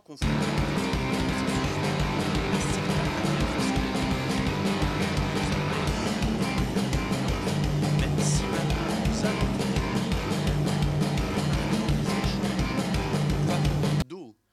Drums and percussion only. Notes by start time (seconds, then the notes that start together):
0.22 kick, open hi-hat
0.41 snare
0.58 kick, open hi-hat
0.77 snare
0.93 kick, open hi-hat
1.12 snare
1.20 kick
1.29 kick, open hi-hat
1.48 snare
1.55 kick
1.64 kick, open hi-hat
1.83 snare
2.00 kick, open hi-hat
2.19 snare
2.35 kick, open hi-hat
2.53 snare
2.61 kick
2.70 kick, open hi-hat
2.89 snare
2.97 kick
3.05 kick, open hi-hat
3.24 snare
3.40 kick, open hi-hat
3.59 snare
3.76 kick, open hi-hat
3.95 snare
4.02 kick
4.11 kick, open hi-hat
4.30 snare
4.38 kick
4.47 kick, open hi-hat
4.65 snare
4.82 kick, open hi-hat
5.01 snare
5.17 kick, open hi-hat
5.35 snare
5.43 kick
5.52 kick, open hi-hat
5.72 snare
5.87 kick, crash
6.06 snare
6.22 kick, open hi-hat
6.41 snare
6.58 kick, open hi-hat
6.76 snare
6.93 kick, open hi-hat
7.11 snare
7.28 kick, open hi-hat
7.47 snare
7.64 kick, open hi-hat
7.82 snare
7.99 kick, open hi-hat
8.18 snare
8.35 kick, open hi-hat
8.53 snare
8.70 kick, open hi-hat
8.89 snare
9.05 kick, open hi-hat
9.24 snare
9.41 kick, open hi-hat
9.59 snare
9.76 kick, open hi-hat
9.95 snare
10.12 kick, open hi-hat
10.31 snare
10.47 kick, open hi-hat
10.66 snare
10.82 kick, open hi-hat
11.01 snare
11.17 kick, open hi-hat
11.37 snare
11.53 kick, open hi-hat
11.72 snare
11.89 kick, open hi-hat
12.08 snare
12.24 kick, open hi-hat
12.43 snare
12.59 kick, open hi-hat
12.78 snare
12.94 kick, open hi-hat
13.13 snare
13.29 kick, open hi-hat
13.49 snare
13.64 kick, open hi-hat
13.83 snare